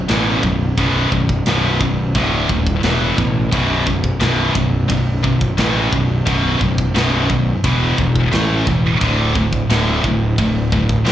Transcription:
0.08 A1 B1 F#2 B2, snare, ride bell
0.43 B0 B1 F#2, kick
0.77 B0 B1 F#2 B2, kick, ride bell
1.11 B0 B1 F#2, kick
1.29 kick
1.46 B0 B1 F#2 B2, snare, ride bell
1.81 B1 F#2, kick
2.15 D1 D2 A2 D3, kick, ride bell
2.49 D#1 D2 A2, kick
2.67 kick
2.83 E1 E2 B2 E3, snare, ride bell
3.17 A1 E2 B2, kick
3.52 B0 B1 F#2 B2, kick, ride bell
3.86 B1 F#2, kick
4.04 kick
4.20 B0 B1 F#2 B2, snare, ride bell
4.55 B0 B1 F#2, kick
4.88 B0 B1 F#2, kick, ride bell
5.23 B1 F#2, kick
5.41 kick
5.57 A1 B1 F#2 B2, snare, ride bell
5.91 B0 B1 F#2, kick
6.26 B0 B1 F#2 B2, kick, ride bell
6.60 B0 B1 F#2, kick
6.78 kick
6.95 B0 B1 F#2 B2, snare, ride bell
7.28 B1 F#2, kick
7.64 E1 E2 B2 E3, kick, ride bell
7.98 E1 E2 B2, kick
8.16 kick
8.31 A1 A2 E3 A3, snare, ride bell
8.66 E1 A2 E3, kick
9.01 D1 D2 A2 D3, kick, ride bell
9.35 D2 A2, kick
9.53 kick
9.69 D1 D2 A2 D3, snare, ride bell
10.04 D1 D2 A2, kick
10.38 D1 D2 A2, kick, ride bell
10.72 D2 A2, kick
10.89 kick
11.05 B1 D2 A2 D3, snare, ride bell

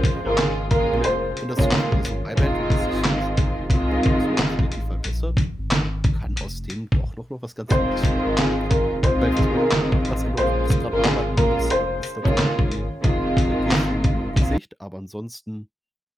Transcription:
Already playing: A#1 C#3 G#3 A#3 F4 C5
0.04 kick, closed hi-hat
0.23 G#1 C#3 G#3 A#3 F4 A#4
0.37 G#4, snare, clap, closed hi-hat
0.70 C#3 G#3 A#3 F4 A#4, kick, closed hi-hat
0.92 A#1
1.04 F1 C5, closed hi-hat
1.37 closed hi-hat
1.57 C#3 G#3 A#3 F4 C#5, kick
1.70 snare, clap, closed hi-hat
1.92 kick
2.05 G#1, closed hi-hat
2.36 F1 D#3 G#3 C4 F4, kick, closed hi-hat
2.70 kick, closed hi-hat
2.92 G#1
3.04 snare, clap, closed hi-hat
3.37 kick, closed hi-hat
3.58 F1
3.70 C2 D#3 G#3 C4 F4, kick, closed hi-hat
4.03 kick, closed hi-hat
4.37 F1, snare, clap, closed hi-hat
4.59 kick
4.72 A1, closed hi-hat
5.04 A#1, closed hi-hat
5.37 kick, closed hi-hat
5.58 G#1
5.71 snare, clap, closed hi-hat
6.04 kick, closed hi-hat
6.25 A#1
6.37 F1, closed hi-hat
6.70 closed hi-hat
6.92 kick
7.69 F1 D#3 G#3 C4 F4 C5, kick, closed hi-hat
8.03 kick, closed hi-hat
8.23 G#1 A#4
8.37 G#4, snare, clap, closed hi-hat
8.70 A#4, kick, closed hi-hat
8.92 F1
9.03 C2 D#3 G#3 C4 F4 C5, kick, closed hi-hat
9.37 kick, closed hi-hat
9.57 A#4
9.70 F1, snare, clap, closed hi-hat
9.92 kick
10.05 A1, closed hi-hat
10.37 A#1 C#3 G#3 A#3 F4 C5, closed hi-hat
10.70 kick, closed hi-hat
10.90 G#1 C#3 G#3 A#3 F4 A#4
11.04 G#4, snare, clap, closed hi-hat
11.37 C#3 G#3 A#3 F4 A#4, kick, closed hi-hat
11.59 A#1
11.70 F1 C5, closed hi-hat
12.03 closed hi-hat
12.24 C#3 G#3 A#3 F4 C#5, kick
12.37 snare, clap, closed hi-hat
12.59 kick
12.71 G#1, closed hi-hat
13.02 F1 D#3 G#3 C4 F4, kick, closed hi-hat
13.37 kick, closed hi-hat
13.58 G#1
13.71 snare, clap, closed hi-hat
14.04 kick, closed hi-hat
14.25 F1
14.36 C2 D#3 G#3 C4 F4, kick, closed hi-hat

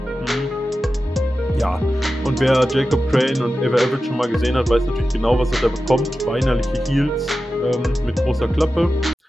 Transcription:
Already playing: F1 C3 F3 G#3 D#4
0.06 A#4
0.28 G#4, clap, closed hi-hat
0.40 G1
0.51 G#4
0.56 F1
0.72 closed hi-hat
0.84 F1, cross-stick, closed hi-hat
0.94 closed hi-hat
1.06 F2
1.16 C2 G3 A#3 C5, closed hi-hat
1.38 A#4
1.50 C2
1.60 closed hi-hat
1.71 D#2
1.82 C2 G4
2.04 D#4, clap, closed hi-hat
2.25 closed hi-hat
2.37 F4, closed hi-hat
2.47 G4, closed hi-hat
2.55 closed hi-hat
2.62 closed hi-hat
2.69 G#4, closed hi-hat
2.91 C2 A#4, closed hi-hat
3.13 C3, closed hi-hat
3.20 closed hi-hat
3.28 closed hi-hat
3.35 closed hi-hat
3.57 G#4
3.79 G4, clap, closed hi-hat
4.01 D#4
4.23 closed hi-hat
4.34 C2, cross-stick
4.45 closed hi-hat
4.56 D#2
4.66 F1 C3 F3 G#3 F4, closed hi-hat
4.88 G4
5.00 F1
5.10 closed hi-hat
5.32 F1 F4
5.54 D#4, clap, closed hi-hat
5.76 closed hi-hat
5.87 D#1 F4, closed hi-hat
5.98 G4, closed hi-hat
6.05 closed hi-hat
6.12 closed hi-hat
6.19 G#4, closed hi-hat
6.42 F1 C5, closed hi-hat
6.63 closed hi-hat, open hi-hat
6.75 closed hi-hat
6.85 closed hi-hat
7.07 A#4
7.29 G#4, clap, closed hi-hat
7.41 G1
7.52 G#4
7.57 F1
7.73 closed hi-hat
7.85 F1, cross-stick, closed hi-hat
7.95 closed hi-hat
8.06 F2
8.17 C2 G3 A#3 D#4 C5, closed hi-hat
8.39 A#4
8.50 C2
8.61 closed hi-hat
8.72 D#2
8.83 C2 G4
9.04 D#4, clap, closed hi-hat

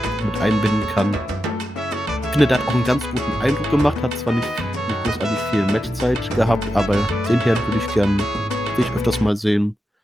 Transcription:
Already playing: G#4 B4
0.03 A1 B3 B4 B5, high bongo, low bongo, high conga, high timbale, low timbale, claves, maracas
0.19 A4 C#5, high conga, high timbale, maracas
0.35 B2 B3 B4, high bongo, high conga, maracas
0.51 high bongo, high conga, high timbale, maracas
0.65 A3 A4 A5, high bongo, high conga, high timbale, low timbale, claves, maracas
0.82 E2, high bongo, high conga, maracas
0.97 B2 B3 B4, high conga, high timbale, maracas
1.13 E2 E3 E4 E5, low bongo, low conga, low timbale, claves, maracas
1.28 F#2, low bongo, low conga, low timbale, maracas
1.44 A2 A3 A4, low bongo, low conga, low timbale, maracas
1.59 high bongo, high conga, high timbale, claves, maracas
1.76 C#3 C#4 E4 C#5 E5, high bongo, high conga, maracas
1.91 A4 C#5, high bongo, high conga, high timbale, low timbale, maracas
2.07 C#2 A2 A3 A4 B4 D5, high bongo, high conga, low conga, high timbale, claves, maracas
2.23 C#5 E5, high bongo, high conga, low conga, maracas
2.38 C#3 C#4 E4, high bongo, high conga, high timbale, maracas
2.54 C#2 A4 C#5, high bongo, low bongo, high conga, high timbale, low timbale, claves, maracas
2.69 B2 B3 B4, high conga, high timbale, maracas
2.85 B2 B3 G#4 B4 C#5, high bongo, high conga, maracas
3.01 G#4 B4, high bongo, high conga, high timbale, maracas
3.17 E3 E4 G#4 C#5, high bongo, high conga, high timbale, low timbale, claves, maracas
3.32 G#1, high bongo, high conga, maracas
3.48 B2 B3 G#4 B4 C#5, high bongo, high conga, high timbale, maracas
3.64 E3 E4 G#4, high conga, high timbale, claves, maracas
3.79 D#2, high bongo, low bongo, high conga, low timbale, maracas
3.95 B2 B3 B4, high bongo, high conga, maracas
4.11 high bongo, high timbale, claves, maracas
4.27 D#3 D#4 F#4 B4 D#5, high bongo, high conga, maracas
4.42 high bongo, high conga, high timbale, low timbale, maracas
4.58 F#2 B2 B3 B4, high bongo, high conga, low conga, high timbale, claves, maracas
4.62 G#4
4.73 A4 C#5, high bongo, high conga, low conga, maracas
4.89 D#3 D#4 F#4, high bongo, high conga, high timbale, maracas
5.05 E2 B4 D#5, high bongo, low bongo, high conga, high timbale, low timbale, claves, maracas
5.21 B2 B3 B4 E5, high conga, high timbale, maracas
5.37 B2 B3 B4, high bongo, high conga, maracas
5.52 high bongo, high conga, high timbale, maracas
5.68 D3 D4 E4, high bongo, high conga, high timbale, low timbale, claves, maracas
5.83 B1, high bongo, high conga, maracas
5.99 B2 B3 B4, high bongo, high conga, high timbale, maracas
6.15 G#1 D3 D4 E4, high conga, high timbale, claves, maracas
6.30 F#1, high bongo, low bongo, high conga, low timbale, maracas
6.46 A2 A3 A4, high bongo, high conga, maracas
6.62 high bongo, high conga, high timbale, claves, maracas
6.78 C#3 C#4 E4 C#5 E5, high bongo, high conga, maracas
6.93 A4 C#5, high bongo, high conga, high timbale, low timbale, maracas
7.09 F#2 A2 A3 A4 B4 D5, high bongo, high conga, low conga, high timbale, claves, maracas
7.24 C#5 E5, high bongo, high conga, maracas
7.40 C#3 C#4 E4, high bongo, high conga, high timbale, maracas
7.55 C#2 A4 C#5, high bongo, low bongo, high conga, high timbale, low timbale, claves, maracas
7.71 B2 B3 B4, high conga, high timbale, maracas
7.87 B2 B3 G#4 B4 C#5, high bongo, high conga, maracas
8.03 G#4 B4, high bongo, high conga, high timbale, maracas
8.18 E3 E4 G#4 C#5, high bongo, high conga, high timbale, low timbale, claves, maracas
8.35 G#1, high bongo, high conga, maracas
8.49 B2 B3 G#4 B4 C#5, high bongo, high timbale, maracas
8.66 E3 E4 G#4, high conga, high timbale, claves, maracas
8.81 B1, high bongo, low bongo, high conga, low timbale, maracas
8.96 B2 B3 B4, high bongo, high conga, maracas
9.13 high bongo, high conga, high timbale, claves, maracas

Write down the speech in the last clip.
mit einbinden kann. Ich finde, der hat auch einen ganz guten Eindruck gemacht, hat zwar nicht, nicht großartig viel Matchzeit gehabt, aber den Herrn würde ich gern tatsächlich öfters mal sehen,